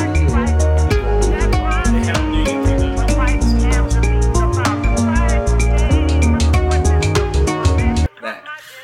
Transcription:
Already playing: D#3 D#4 F#4 A#4 C#5 F#5
0.15 D#2, claves, shaker
0.28 A#3, kick, shaker
0.45 D#2, darbuka tek, shaker
0.59 D#5, shaker
0.77 darbuka ka, darbuka tek, shaker
0.90 G#1 G#3 G#4, kick, claves, shaker
1.08 darbuka ka
1.21 F#4, darbuka tek, shaker
1.40 G#1, shaker
1.53 D#4 F#4, kick, shaker
1.71 claves, shaker
1.84 G#1 A#3, shaker
2.02 darbuka ka, darbuka tek, darbuka dum, shaker
2.14 D#4 D#5, kick, clap, shaker
2.34 F#1
2.45 C#4 G#4, claves, shaker
2.64 G#1, darbuka tek, darbuka dum, shaker
2.78 F#4, kick, shaker
2.96 G#1, shaker
3.08 D4 D#4, shaker
3.27 claves, shaker
3.40 A#1 A#2 A#3, shaker
3.58 darbuka ka, shaker
3.71 D5, darbuka tek, shaker
3.90 A#1, shaker
4.03 G#4, claves, shaker
4.21 A#3, shaker
4.34 A#1 F4 D5, shaker
4.52 G#4 F5, darbuka ka, darbuka tek, darbuka dum, shaker
4.65 D4, clap, shaker
4.83 G#1, claves
4.96 A#3, darbuka ka, darbuka tek, darbuka dum, shaker
5.15 A#1, shaker
5.28 D5, shaker
5.46 A#1, darbuka tek, shaker
5.59 G#4, claves, shaker
5.77 darbuka ka, darbuka tek, shaker
5.89 D#2 D#3 C#4 D#4 F#4 A#4, kick, shaker
6.09 closed hi-hat
6.17 D#4
6.22 A#3, darbuka tek, claves, shaker
6.40 D#2, closed hi-hat, darbuka ka, shaker
6.53 F#4 D#5, kick, shaker
6.71 closed hi-hat, shaker
6.85 D#2 G#4, shaker
7.02 A#4 C#5 F#5, closed hi-hat, darbuka tek, darbuka dum, claves, shaker
7.16 F#4 G#4, kick, clap, shaker
7.34 C#2, closed hi-hat, darbuka tek
7.47 D#4 F#4, shaker
7.63 D#2 C#4 D#4 F#4 A#4, closed hi-hat, darbuka tek, darbuka dum, shaker
7.78 A#3, kick, claves, shaker
7.96 D#2, closed hi-hat, shaker

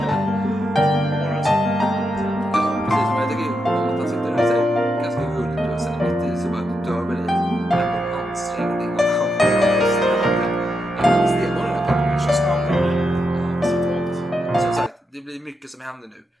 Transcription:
Already playing: D3 A3 D4 A4 D5 F#5 A#5
0.09 G2 A5
0.27 A#3
0.45 A3
0.61 A#3
0.76 D3 A#4 D5 G5
0.94 A#3
1.12 D4
1.29 A#3
1.45 G2 D#5 A5
1.65 A#3
1.80 A3 D#5 G5 A#5
1.99 A#3
2.16 G3
2.36 A#3
2.54 D#4 D6
2.75 A#3
2.87 A2 C6
2.92 F5 A5
3.11 C4
3.30 A#3
3.48 C4
3.65 F3 A4 C5 F5
3.84 C4
4.03 D#4
4.22 C4
4.35 A#2 D5
4.39 F4 A#4
4.58 D4
4.76 C4 A#4 F5
4.97 D4
5.17 D#2
5.37 A#3
5.57 A3 D#5
5.79 A#3
6.00 F2 F4 A#4 D5
6.23 A#3
6.45 A3
6.67 A#3
6.88 F2
7.09 A3
7.28 G3 G5
7.51 A3
7.71 A#1 F5
8.58 F3 A#3 D4
8.99 D5
9.40 A#1 G3 A#3 D#4 D#5
9.62 D5
9.80 A#4
10.02 C5
10.23 A#1 F3 A#3 D4 A#4
10.99 C2
11.04 F3 A3 D#4 F5
11.88 D2 F3 A#3 F4
12.29 D5
12.69 F1 F2 C5
13.62 F3 A3 F4 D5
14.32 D#5
14.48 A#2
14.54 A#1 F5
14.77 A5

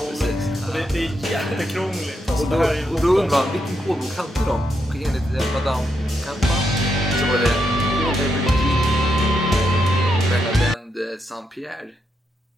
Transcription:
0.21 G2 D3 G3, kick, closed hi-hat
0.55 G2 D3, closed hi-hat
0.89 G2 D3, kick, closed hi-hat
1.23 G2 D3 G3, snare, closed hi-hat
1.59 G2 D3, closed hi-hat
1.93 closed hi-hat
2.28 C2 C3 E3 G3, kick, closed hi-hat
2.63 C3 E3, closed hi-hat
2.97 G2 C3 E3, kick, closed hi-hat
3.32 C3 E3 G3, snare, closed hi-hat
3.67 C3 E3, closed hi-hat
4.01 closed hi-hat
4.35 D2 D3 A3 D4, kick, closed hi-hat
4.70 D3 A3, closed hi-hat
5.05 D2 D3 A3, kick, closed hi-hat
5.39 D3 A3 D4, snare, closed hi-hat
5.74 D3 A3, closed hi-hat
6.08 closed hi-hat
6.42 G1 G2 D3 G3 B3 D4 G5, kick, crash
6.77 B3 D4, ride
6.81 G3
7.11 D3 G3 B3 F#5, ride
7.16 D4
7.45 G1 D4 D5, kick, snare, ride
7.50 G3 B3
7.80 D3 G3, ride
7.84 B3 D4
8.14 G3 B3 D4, ride
8.47 D2 D3 C5, kick, ride
8.51 F#3 A3 D4
8.83 F#3 A3 D4, ride
9.18 D3 F#3 A3 D4, ride
9.52 F#2 F#3 A3 D4, kick, snare, ride
9.86 D3 F#3 A3 D4, ride
10.20 A3 D4, ride
10.25 F#3
10.53 A1 A2 E3 A3 A5, kick, crash
10.57 C4 E4

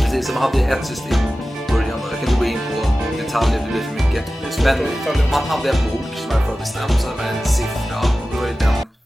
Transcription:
Already playing: D2
0.12 muted clean electric guitar stroke, shaker
0.23 D3 F4 A4 C5, open hi-hat, low conga, shaker
0.40 F4 A4 C5, closed hi-hat, shaker
0.53 D2 F4 D5 A5, muted clean electric guitar stroke, kick, closed hi-hat, muted conga, shaker
0.69 F4 A4 D5, shaker
0.80 D3, muted clean electric guitar stroke, open hi-hat, muted conga, low conga, shaker
0.98 D3, muted clean electric guitar stroke, closed hi-hat, shaker
1.10 D2 F4 A4 D5, kick, snare, closed hi-hat, high conga, shaker
1.27 muted clean electric guitar stroke, shaker
1.38 D3, muted clean electric guitar stroke, open hi-hat, high conga
1.55 F4 A4 D5, closed hi-hat, shaker
1.68 D2 F4 A4 C5, kick, closed hi-hat, shaker
1.84 muted clean electric guitar stroke, shaker
1.97 D3, muted clean electric guitar stroke, open hi-hat
2.11 D3 F4 A4 D5, closed hi-hat, shaker
2.26 D2, muted clean electric guitar stroke, kick, snare, closed hi-hat, high conga, shaker
2.41 muted clean electric guitar stroke, shaker
2.54 D3 F4 A4 C5, open hi-hat, shaker
2.69 F4 A4 C5, closed hi-hat, low conga, shaker
2.83 D2, muted clean electric guitar stroke, kick, closed hi-hat, muted conga, shaker
2.99 F4 A4 C5, snare, shaker
3.11 D3, muted clean electric guitar stroke, open hi-hat, muted conga, low conga, shaker
3.28 D3, muted clean electric guitar stroke, closed hi-hat, shaker
3.41 D2, kick, snare, closed hi-hat, high conga, shaker
3.56 muted clean electric guitar stroke, shaker
3.68 D3 F4 A4 C5, open hi-hat, high conga
3.84 muted clean electric guitar stroke, closed hi-hat, shaker
3.96 E2 E4 G4 D5, kick, closed hi-hat, shaker
4.00 E5 B5
4.13 muted clean electric guitar stroke, shaker
4.27 E3, muted clean electric guitar stroke, open hi-hat
4.43 E3 E4 G4 D5, closed hi-hat, shaker
4.56 E2, muted clean electric guitar stroke, kick, snare, closed hi-hat, high conga, shaker
4.72 muted clean electric guitar stroke, shaker
4.85 E3 E4 G4 D5, open hi-hat, low conga, shaker
5.00 E4 G4 D5, closed hi-hat, shaker
5.14 E2, muted clean electric guitar stroke, kick, closed hi-hat, muted conga, shaker
5.29 E4 G4 E5, shaker
5.44 E3, muted clean electric guitar stroke, open hi-hat, muted conga, low conga, shaker
5.58 E3, muted clean electric guitar stroke, closed hi-hat, shaker
5.71 E2 E4 G4 E5, kick, snare, closed hi-hat, high conga, shaker
5.87 muted clean electric guitar stroke, shaker
6.00 E3, muted clean electric guitar stroke, open hi-hat, high conga
6.17 E4 G4 E5, closed hi-hat, shaker
6.30 A1 E4 G4 A4 D5 A5, kick, closed hi-hat, muted conga, shaker
6.46 muted clean electric guitar stroke, shaker
6.59 A2, muted clean electric guitar stroke, open hi-hat, shaker
6.75 A2 G4 A4 E5, closed hi-hat, shaker
6.88 A1, muted clean electric guitar stroke, kick, snare, closed hi-hat, high conga, shaker
7.03 muted clean electric guitar stroke, shaker
7.17 A2 G4 A4 D5, open hi-hat, shaker
7.32 G4 A4 D5, closed hi-hat, low conga, shaker
7.44 A1, muted clean electric guitar stroke, kick, closed hi-hat, muted conga, shaker
7.61 A2 G4 A4 D5, shaker
7.74 A1, muted clean electric guitar stroke, open hi-hat, muted conga, low conga, shaker
7.90 A2, muted clean electric guitar stroke, closed hi-hat, shaker
8.02 A1, muted clean electric guitar stroke, kick, snare, closed hi-hat, high conga, shaker
8.18 muted clean electric guitar stroke, high conga, shaker
8.31 C#2 G4 A4 D5, open hi-hat, high conga, shaker
8.47 muted clean electric guitar stroke, closed hi-hat, shaker
8.59 D2 C3 F3 A3 D4 F4 A4 C5 A5, kick, crash, shaker
8.75 muted clean electric guitar stroke, closed hi-hat, shaker

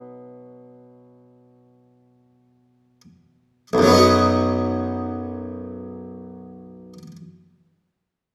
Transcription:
Already playing: B2 F#3 B3 D#4 B4
3.73 B1
3.78 F#2
3.83 F#3
3.87 B3
3.92 D#4
3.96 F#4

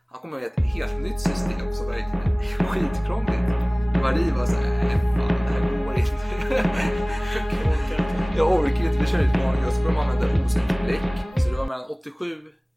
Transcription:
0.57 F1 G#3 G#4, kick, closed hi-hat
0.91 closed hi-hat
1.25 snare, closed hi-hat
1.46 snare
1.59 F1, closed hi-hat
1.92 closed hi-hat
2.13 snare
2.26 kick, closed hi-hat
2.59 snare, closed hi-hat
2.80 snare
2.93 G#1, closed hi-hat
3.27 A#1, snare, closed hi-hat
3.48 snare
3.61 closed hi-hat
3.94 snare, closed hi-hat
4.16 snare
4.28 A#1, closed hi-hat
4.49 snare
4.62 closed hi-hat
4.82 snare
4.95 kick, closed hi-hat
5.16 snare
5.29 A#1, snare, closed hi-hat
5.50 snare
5.63 F1, snare, closed hi-hat
5.96 F1, kick, closed hi-hat
6.30 closed hi-hat
6.64 snare, closed hi-hat
6.85 snare
6.97 F1, closed hi-hat
7.31 closed hi-hat
7.52 snare
7.64 kick, closed hi-hat
7.98 snare, closed hi-hat
8.19 snare
8.32 G#1, closed hi-hat
8.66 A#1, closed hi-hat
9.00 snare, closed hi-hat
9.20 kick
9.34 snare, closed hi-hat
9.55 snare
9.68 A#1, closed hi-hat
9.89 snare
10.02 closed hi-hat
10.23 snare
10.35 kick, closed hi-hat
10.56 snare
10.69 F1, snare, closed hi-hat
10.90 F1, snare
11.03 F1, snare, closed hi-hat
11.36 F1 C4 C5, kick, closed hi-hat

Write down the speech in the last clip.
Han kommer med ett helt nytt system som var skitkrångligt. Men Marie var så här, nej fan det här går inte. Jag orkar inte. Jag orkar inte, vi kör ett vanligt och så började man använda osynligt bläck. Så det var mellan 87